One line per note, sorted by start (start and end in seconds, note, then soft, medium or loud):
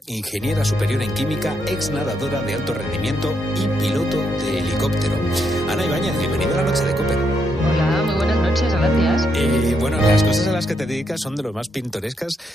0.40 0.95 G#1 soft
0.40 0.94 G#2 soft
0.40 1.63 G#2 soft
0.40 5.16 D#3 soft
0.40 0.70 G#3 soft
0.40 0.84 D#4 medium
0.40 1.62 G#4 soft
0.40 0.70 C5 soft
0.40 1.64 C5 soft
0.40 0.69 D#5 soft
0.70 1.00 G#3 soft
0.70 1.00 C5 soft
0.70 1.30 C5 soft
0.70 1.00 D#5 soft
0.88 1.03 F4 medium
1.01 1.54 G#1 soft
1.01 1.54 G#2 soft
1.01 1.29 G#3 soft
1.01 1.32 G4 medium
1.01 1.30 C5 soft
1.01 1.52 C#5 soft
1.01 1.29 D#5 soft
1.30 1.60 G#3 soft
1.30 1.61 F4 soft
1.30 1.64 C5 soft
1.30 1.61 C5 soft
1.30 1.60 D#5 soft
1.60 2.14 G1 soft
1.60 2.14 G2 soft
1.60 2.84 G2 soft
1.60 1.89 A#3 soft
1.60 2.06 D#4 medium
1.60 2.81 A#4 soft
1.60 1.89 C#5 soft
1.60 2.81 C#5 soft
1.60 1.90 D#5 soft
1.90 2.19 A#3 soft
1.90 2.20 C#5 soft
1.90 2.50 C#5 soft
1.90 2.19 D#5 soft
2.08 2.14 C4 soft
2.20 2.74 G1 soft
2.20 2.74 G2 soft
2.20 2.49 A#3 soft
2.20 2.65 C#4 soft
2.20 2.49 C#5 soft
2.20 2.49 D#5 soft
2.20 2.72 D#5 soft
2.50 2.80 A#3 soft
2.50 2.80 C#5 soft
2.50 2.83 C#5 soft
2.50 2.79 D#5 soft
2.67 2.82 D#4 medium
2.80 3.34 G#1 soft
2.80 3.33 G#2 medium
2.80 5.23 G#2 soft
2.80 3.09 G#3 soft
2.80 5.16 C4 medium
2.80 6.35 G#4 soft
2.80 3.10 C5 soft
2.80 6.35 C5 soft
2.80 3.10 D#5 soft
3.10 3.38 G#3 soft
3.10 3.70 C5 soft
3.10 3.39 C5 soft
3.10 3.40 D#5 soft
3.39 3.93 G#1 soft
3.39 3.93 G#2 medium
3.39 3.69 G#3 soft
3.39 3.70 C5 soft
3.39 3.92 C#5 soft
3.39 3.69 D#5 soft
3.70 3.99 G#3 soft
3.70 4.30 C5 soft
3.70 3.99 C5 soft
3.70 3.99 D#5 soft
3.99 4.53 G#1 medium
3.99 4.52 G#2 medium
3.99 5.22 D#3 soft
3.99 4.30 G#3 soft
3.99 4.28 C5 soft
3.99 4.28 D#5 soft
4.29 4.59 G#3 soft
4.29 4.59 C5 soft
4.29 4.89 C5 soft
4.29 4.59 D#5 soft
4.59 5.13 G#1 medium
4.59 5.12 G#2 medium
4.59 4.89 G#3 soft
4.59 4.89 C5 soft
4.59 5.11 C#5 soft
4.59 4.89 D#5 soft
4.90 5.18 G#3 soft
4.90 5.19 C5 soft
4.90 5.48 C5 soft
4.90 5.20 D#5 soft
5.18 5.72 F1 medium
5.18 5.72 F2 medium
5.18 6.41 F2 medium
5.18 6.40 D#3 medium
5.18 5.48 G#3 medium
5.18 5.63 F4 medium
5.18 5.48 C5 medium
5.18 5.48 D#5 medium
5.49 5.78 G#3 medium
5.49 5.79 C5 medium
5.49 6.08 C5 soft
5.49 5.79 D#5 medium
5.67 5.80 G4 medium
5.78 6.32 F1 medium
5.78 6.31 F2 medium
5.78 6.07 G#3 medium
5.78 5.94 G#4 medium
5.78 6.08 C5 medium
5.78 6.30 C#5 soft
5.78 6.08 D#5 soft
6.09 6.38 G#3 medium
6.09 6.38 G4 medium
6.09 6.38 C5 medium
6.09 6.41 C5 medium
6.09 6.38 D#5 medium
6.38 6.91 C#2 medium
6.38 7.30 C#3 medium
6.38 7.60 C#3 medium
6.38 6.66 F3 medium
6.38 6.52 F4 medium
6.38 7.28 A#4 medium
6.38 6.68 A#4 medium
6.38 6.65 C#5 medium
6.38 7.29 C#5 medium
6.66 6.96 F3 medium
6.66 6.82 G4 medium
6.66 7.27 A#4 soft
6.66 6.97 A#4 medium
6.66 6.96 C#5 medium
6.97 7.51 C#2 medium
6.97 7.25 F3 medium
6.97 7.42 F4 medium
6.97 7.27 A#4 medium
6.97 7.49 C5 soft
6.97 7.27 C#5 medium
7.26 7.57 F3 medium
7.26 7.57 A#4 medium
7.26 7.61 A#4 medium
7.26 7.58 C#5 medium
7.45 7.59 G4 medium
7.57 8.11 D#2 medium
7.57 7.86 D#3 medium
7.57 9.64 D#3 medium
7.57 8.76 D#3 medium
7.57 7.71 G#4 medium
7.57 7.87 G#4 medium
7.57 8.79 G#4 medium
7.57 7.88 C5 medium
7.57 8.79 C5 medium
7.87 8.16 D#3 medium
7.87 8.02 G4 medium
7.87 8.17 G#4 medium
7.87 8.47 C5 medium
7.87 8.17 C5 medium
8.17 8.71 D#2 medium
8.17 8.45 D#3 medium
8.17 8.47 F4 loud
8.17 8.46 G#4 medium
8.17 8.47 C5 medium
8.17 8.68 C#5 soft
8.46 8.76 D#3 medium
8.46 8.61 D#4 medium
8.46 8.77 G#4 medium
8.46 8.80 C5 medium
8.46 8.77 C5 medium
8.77 9.30 D#2 medium
8.77 9.31 D#2 medium
8.77 9.06 D#3 medium
8.77 10.01 D#3 medium
8.77 8.90 C#4 medium
8.77 9.68 A#4 medium
8.77 9.07 A#4 medium
8.77 9.68 C#5 medium
8.77 9.07 C#5 medium
9.07 9.37 D#3 medium
9.07 9.21 F4 medium
9.07 9.67 A#4 soft
9.07 9.37 A#4 soft
9.07 9.37 C#5 medium
9.38 9.91 D#2 medium
9.38 9.92 D#2 medium
9.38 9.66 D#3 soft
9.38 9.98 G4 medium
9.38 9.66 A#4 medium
9.38 9.90 C5 soft
9.38 9.68 C#5 medium
9.68 9.97 D#3 soft
9.68 9.97 A#4 soft
9.68 10.01 A#4 soft
9.68 9.98 C#5 soft
9.92 10.32 G#2 medium
9.92 10.32 G#3 medium
9.97 10.32 G#1 medium
9.97 10.32 G#2 medium
9.97 10.23 D#3 medium
9.97 10.32 D#3 medium
9.97 10.32 C4 medium
9.97 10.32 D#4 medium
9.97 10.32 G#4 medium
9.97 10.24 C5 medium
9.97 10.31 D#5 medium
9.97 10.24 D#5 medium
9.97 10.32 D#5 medium
10.02 10.32 C5 medium
10.02 10.32 D#5 medium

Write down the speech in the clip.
ingeniera superior en química, ex nadadora de alto rendimiento y piloto de helicóptero. Ana Ibáñez, bienvenida a la noche de Cope. Hola, muy buenas noches, gracias. Eh, bueno, las cosas a las que te dedicas son de lo más pintorescas.